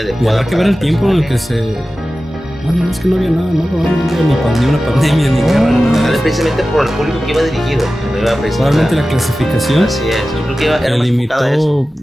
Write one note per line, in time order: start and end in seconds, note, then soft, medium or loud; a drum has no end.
0.10 0.50 A#1 medium
0.10 0.79 A#2 medium
0.10 0.30 A#3 medium
0.10 0.30 D4 medium
0.10 0.30 F4 medium
0.10 1.95 G#4 medium
0.10 0.30 G#4 medium
0.10 1.95 D5 medium
0.10 1.95 F5 medium
0.10 1.95 A#5 medium
0.46 0.70 A#3 medium
0.46 0.70 D4 medium
0.46 0.70 F4 medium
0.46 0.70 A#4 medium
0.57 0.79 C2 medium
0.82 1.00 A#1 medium
0.93 1.11 A#3 medium
0.93 1.11 D4 medium
0.93 1.10 F4 medium
0.93 1.10 G#4 medium
1.03 1.43 F1 medium
1.29 1.45 A#3 medium
1.29 1.45 D4 medium
1.29 1.46 F4 medium
1.29 1.45 A#4 medium
1.50 1.72 G1 medium
1.50 1.75 G#4 soft
1.50 1.75 D5 medium
1.76 1.94 G#1 medium
1.76 2.21 C5 soft
1.76 2.20 F5 medium
1.97 2.37 D#2 medium
1.97 2.65 D#3 medium
1.97 2.17 A#3 medium
1.97 2.17 C#4 medium
1.97 2.17 D#4 medium
1.97 2.17 G4 medium
1.97 3.82 G4 medium
1.97 3.82 C#5 medium
1.97 3.82 D#5 medium
1.97 3.82 A#5 medium
2.34 2.57 A#3 medium
2.34 2.57 C#4 medium
2.34 2.57 D#4 medium
2.34 2.57 G4 medium
2.44 2.66 C#2 medium
2.70 2.87 C2 medium
2.80 2.97 A#3 medium
2.80 2.97 C#4 medium
2.80 2.97 D#4 medium
2.80 2.97 F4 medium
2.90 3.30 A#1 medium
3.16 3.32 A#3 medium
3.16 3.32 C#4 medium
3.16 3.32 D#4 medium
3.16 3.32 G4 medium
3.37 3.59 F2 medium
3.37 3.62 A#4 soft
3.37 3.61 D#5 medium
3.63 3.81 E2 medium
3.63 4.08 F4 soft
3.63 3.83 A#4 medium
3.83 4.23 D#2 loud
3.83 4.52 D#3 medium
3.83 4.10 A#3 medium
3.83 4.08 A#3 medium
3.83 4.10 C#4 medium
3.83 4.08 C#4 medium
3.83 4.10 D#4 medium
3.83 4.08 F4 loud
3.83 5.67 G4 medium
3.83 4.10 G4 medium
3.83 4.10 A#4 medium
3.83 5.67 C#5 medium
3.83 5.67 D#5 medium
3.83 5.67 A#5 medium
4.09 4.98 A#3 medium
4.09 4.76 C#4 medium
4.09 4.56 G4 loud
4.09 clap medium
4.30 4.70 C#2 medium
4.30 4.50 A#3 medium
4.30 4.50 C#4 medium
4.30 4.50 D#4 medium
4.30 4.50 G4 medium
4.30 4.50 C#5 medium
4.56 clap loud
4.67 4.84 A#3 medium
4.67 4.84 C#4 medium
4.67 4.84 D#4 medium
4.67 4.84 G4 medium
4.67 4.84 A#4 medium
4.77 5.16 C2 medium
4.77 5.66 C#4 medium
4.77 5.24 G4 medium
4.77 5.20 A#4 loud
5.02 5.19 A#3 medium
5.02 5.19 C#4 medium
5.02 5.19 D#4 medium
5.02 5.19 G4 medium
5.02 5.19 A#4 medium
5.02 clap medium
5.24 5.63 A#1 loud
5.24 5.67 G4 medium
5.24 5.67 A#4 medium
5.24 5.70 C#5 loud
5.37 5.55 A#3 medium
5.37 5.55 C#4 medium
5.37 5.55 D#4 medium
5.37 5.55 G4 medium
5.37 5.55 A#4 medium
5.49 clap medium
5.70 6.09 G#1 loud
5.70 6.38 G#2 medium
5.70 5.95 G#3 medium
5.70 9.36 G#3 medium
5.70 5.96 C4 medium
5.70 5.96 D#4 medium
5.70 6.59 D#4 medium
5.70 5.95 F#4 medium
5.70 6.59 F#4 medium
5.70 5.96 G#4 medium
5.70 6.41 C5 loud
5.70 7.53 D#5 medium
5.70 7.53 F#5 medium
5.70 7.53 C6 medium
5.95 clap medium
6.16 6.55 A#1 medium
6.16 6.36 G#3 medium
6.16 6.36 C4 medium
6.16 6.36 D#4 medium
6.16 6.36 F#4 medium
6.16 6.36 G#4 medium
6.42 6.61 C5 medium
6.42 clap loud
6.52 6.69 G#3 medium
6.52 6.69 C4 medium
6.52 6.69 D#4 medium
6.52 6.69 F#4 medium
6.52 6.69 G#4 medium
6.62 7.01 G#1 medium
6.62 7.07 D#4 medium
6.62 7.08 F#4 medium
6.62 6.88 A#4 loud
6.87 7.03 G#3 medium
6.87 7.04 C4 medium
6.87 7.04 D#4 medium
6.87 7.04 F#4 medium
6.87 7.09 G#4 medium
6.87 7.04 A#4 medium
6.87 clap medium
7.08 7.47 B1 medium
7.08 7.52 C4 medium
7.08 7.51 D#4 medium
7.08 7.45 F#4 medium
7.21 7.39 G#3 medium
7.21 7.39 C4 medium
7.21 7.39 D#4 medium
7.21 7.39 F#4 medium
7.21 7.40 A#4 medium
7.35 clap medium
7.54 7.93 A#1 loud
7.54 8.22 A#2 medium
7.54 7.80 G#3 medium
7.54 8.44 G#3 medium
7.54 7.81 A#3 medium
7.54 7.80 D4 medium
7.54 7.81 D4 medium
7.54 7.80 F4 medium
7.54 7.79 F4 loud
7.54 7.80 G#4 medium
7.54 9.38 D5 medium
7.54 9.38 F5 medium
7.54 10.86 A#5 medium
7.80 8.47 D4 medium
7.80 8.28 G4 medium
7.80 clap medium
8.01 8.40 C2 medium
8.01 8.21 G#3 medium
8.01 8.21 A#3 medium
8.01 8.21 D4 medium
8.01 8.21 F4 medium
8.01 8.21 G4 medium
8.27 clap loud
8.37 8.54 G#3 medium
8.37 8.54 A#3 medium
8.37 8.54 D4 medium
8.37 8.54 F4 medium
8.37 8.54 G#4 medium
8.47 8.86 A#1 medium
8.47 9.36 D4 medium
8.47 8.94 F4 medium
8.47 8.91 A#4 loud
8.72 8.88 G#3 medium
8.72 8.89 A#3 medium
8.72 8.89 D4 medium
8.72 8.89 F4 medium
8.72 8.89 G4 medium
8.72 clap medium
8.94 9.33 E2 medium
8.94 9.37 F4 medium
8.94 9.37 G#4 medium
8.94 9.40 D5 loud
9.07 9.25 G#3 medium
9.07 9.25 A#3 medium
9.07 9.25 D4 medium
9.07 9.25 F4 medium
9.07 9.25 G4 medium
9.19 clap medium
9.40 9.79 D#2 loud
9.40 10.08 D#3 medium
9.40 9.66 G3 medium
9.40 9.66 A#3 medium
9.40 10.86 C#4 medium
9.40 9.66 C#4 medium
9.40 9.66 D#4 medium
9.40 10.86 G4 medium
9.40 9.66 G4 medium
9.40 10.29 G4 medium
9.40 10.08 C5 loud
9.40 10.86 D#5 medium
9.65 clap loud
9.86 10.25 C2 medium
9.86 10.06 G3 medium
9.86 10.05 A#3 medium
9.86 10.05 C#4 medium
9.86 10.06 D#4 medium
9.86 10.05 F4 medium
10.12 10.31 C5 loud
10.12 clap loud
10.23 10.39 G3 medium
10.23 10.39 A#3 medium
10.23 10.39 C#4 medium
10.23 10.39 D#4 medium
10.23 10.39 G4 medium
10.32 10.71 A#1 medium
10.32 10.78 C#4 medium
10.32 10.77 G4 medium
10.32 10.57 A#4 loud
10.57 10.74 G3 medium
10.57 10.74 A#3 medium
10.57 10.74 C#4 medium
10.57 10.74 D#4 medium
10.57 10.74 G4 medium
10.57 10.77 G#4 medium
10.57 clap medium
10.78 10.86 E2 loud
10.78 10.86 A#3 medium
10.78 10.86 C#4 medium
10.78 10.86 G4 medium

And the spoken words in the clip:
adecuada. habrá que ver el tiempo en el que se... Bueno, no es que no había nada malo, ¿verdad? no había ni, No, pan- ni una pandemia, no, ni no, guerra, no, nada. Tal vez precisamente por el público que iba dirigido, que no iba precisamente. Probablemente a- la clasificación Así es, yo creo que iba, era que más a limitó,